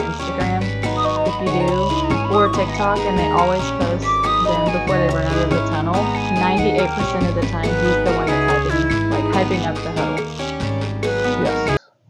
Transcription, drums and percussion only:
0.20 high bongo soft
0.40 high bongo medium
0.40 low bongo medium
0.40 short guiro medium
0.62 high bongo soft
0.62 short guiro medium
0.82 high bongo medium
0.82 long guiro medium
0.82 claves medium
1.26 high bongo medium
1.26 short guiro medium
1.47 short guiro medium
1.47 claves medium
1.68 high bongo medium
1.68 long guiro medium
2.10 high bongo medium
2.10 low bongo medium
2.10 short guiro medium
2.10 claves medium
2.31 short guiro medium
2.53 high bongo medium
2.53 long guiro medium
2.74 high bongo soft
2.74 claves medium
2.96 high bongo medium
2.96 short guiro medium
3.16 short guiro medium
3.37 high bongo medium
3.37 long guiro medium
3.37 claves medium
3.61 high bongo soft
3.80 high bongo medium
3.80 low bongo medium
3.80 short guiro medium
4.02 high bongo soft
4.02 short guiro medium
4.24 high bongo medium
4.24 long guiro medium
4.24 claves medium
4.66 high bongo medium
4.66 short guiro medium
4.87 short guiro medium
4.87 claves medium
5.09 high bongo medium
5.09 long guiro medium
5.51 high bongo medium
5.51 low bongo medium
5.51 short guiro medium
5.51 claves medium
5.72 short guiro medium
5.93 high bongo medium
5.93 long guiro medium
6.15 high bongo soft
6.15 claves medium
6.36 high bongo medium
6.36 short guiro medium
6.56 short guiro medium
6.78 high bongo medium
6.78 long guiro medium
6.78 claves medium
7.01 high bongo medium
7.21 low bongo medium
7.21 short guiro medium
7.42 low bongo loud
7.42 short guiro medium
7.63 cowbell loud
7.63 long guiro medium
7.63 claves medium
8.06 cowbell medium
8.06 short guiro medium
8.27 short guiro medium
8.27 claves medium
8.48 cowbell loud
8.48 long guiro medium
8.90 cowbell medium
8.90 short guiro medium
8.90 claves medium
9.11 short guiro medium
9.33 cowbell loud
9.33 long guiro medium
9.54 claves medium
9.76 cowbell medium
9.76 short guiro medium
9.96 cowbell medium
9.96 short guiro medium
10.17 cowbell loud
10.17 long guiro medium
10.17 claves medium
10.60 cowbell medium
10.60 short guiro medium
10.81 cowbell medium
10.81 short guiro medium
11.03 cowbell loud
11.03 long guiro medium
11.03 claves medium
11.45 cowbell medium
11.45 short guiro medium
11.67 short guiro medium
11.67 claves medium

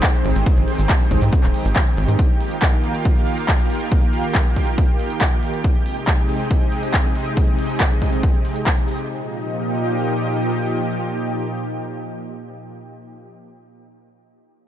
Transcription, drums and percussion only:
0.03 kick loud
0.03 clap loud
0.03 closed hi-hat soft
0.03 shaker medium
0.14 closed hi-hat soft
0.14 shaker soft
0.25 open hi-hat medium
0.35 closed hi-hat soft
0.35 shaker medium
0.46 kick loud
0.46 closed hi-hat soft
0.46 shaker medium
0.57 closed hi-hat soft
0.57 shaker soft
0.68 open hi-hat loud
0.78 closed hi-hat soft
0.78 shaker medium
0.89 kick loud
0.89 clap loud
0.89 closed hi-hat soft
0.89 shaker medium
1.00 closed hi-hat soft
1.00 shaker soft
1.11 kick medium
1.11 open hi-hat medium
1.21 closed hi-hat medium
1.21 shaker medium
1.32 kick loud
1.32 closed hi-hat soft
1.32 shaker medium
1.44 clap soft
1.44 closed hi-hat soft
1.44 shaker soft
1.54 open hi-hat loud
1.65 closed hi-hat soft
1.65 shaker medium
1.76 kick loud
1.76 clap loud
1.76 closed hi-hat soft
1.76 shaker medium
1.87 closed hi-hat soft
1.87 shaker soft
1.97 open hi-hat medium
2.08 closed hi-hat soft
2.08 shaker medium
2.19 kick loud
2.19 closed hi-hat soft
2.30 closed hi-hat soft
2.41 open hi-hat loud
2.51 closed hi-hat soft
2.62 kick loud
2.62 clap loud
2.62 closed hi-hat soft
2.73 closed hi-hat soft
2.84 open hi-hat medium
2.95 closed hi-hat soft
3.05 kick loud
3.05 closed hi-hat soft
3.16 closed hi-hat soft
3.27 open hi-hat loud
3.38 closed hi-hat soft
3.49 kick loud
3.49 clap loud
3.49 closed hi-hat soft
3.59 closed hi-hat soft
3.70 open hi-hat medium
3.81 closed hi-hat soft
3.92 kick loud
3.92 closed hi-hat medium
4.03 closed hi-hat soft
4.13 open hi-hat loud
4.24 closed hi-hat soft
4.35 kick loud
4.35 clap loud
4.35 closed hi-hat soft
4.46 closed hi-hat soft
4.56 kick medium
4.56 open hi-hat medium
4.67 closed hi-hat medium
4.78 kick loud
4.78 closed hi-hat medium
4.89 closed hi-hat soft
5.00 open hi-hat loud
5.10 closed hi-hat medium
5.21 kick loud
5.21 clap loud
5.21 closed hi-hat soft
5.32 closed hi-hat soft
5.43 open hi-hat medium
5.54 closed hi-hat soft
5.64 kick loud
5.64 closed hi-hat soft
5.75 closed hi-hat soft
5.86 open hi-hat medium
5.97 closed hi-hat medium
6.08 kick loud
6.08 clap loud
6.08 closed hi-hat medium
6.18 closed hi-hat soft
6.29 open hi-hat medium
6.40 closed hi-hat medium
6.51 kick loud
6.51 closed hi-hat medium
6.61 closed hi-hat soft
6.72 open hi-hat medium
6.83 closed hi-hat medium
6.94 kick loud
6.94 clap loud
6.94 closed hi-hat medium
7.05 closed hi-hat soft
7.16 open hi-hat medium
7.26 closed hi-hat medium
7.37 kick loud
7.37 closed hi-hat medium
7.48 closed hi-hat soft
7.59 open hi-hat loud
7.70 closed hi-hat medium
7.80 kick loud
7.80 clap loud
7.80 closed hi-hat medium
7.91 closed hi-hat soft
8.02 kick medium
8.02 open hi-hat medium
8.13 closed hi-hat medium
8.23 kick loud
8.23 closed hi-hat medium
8.34 closed hi-hat soft
8.45 open hi-hat loud
8.56 closed hi-hat medium
8.66 kick loud
8.66 clap loud
8.66 closed hi-hat medium
8.77 closed hi-hat soft
8.88 open hi-hat medium
8.99 closed hi-hat medium

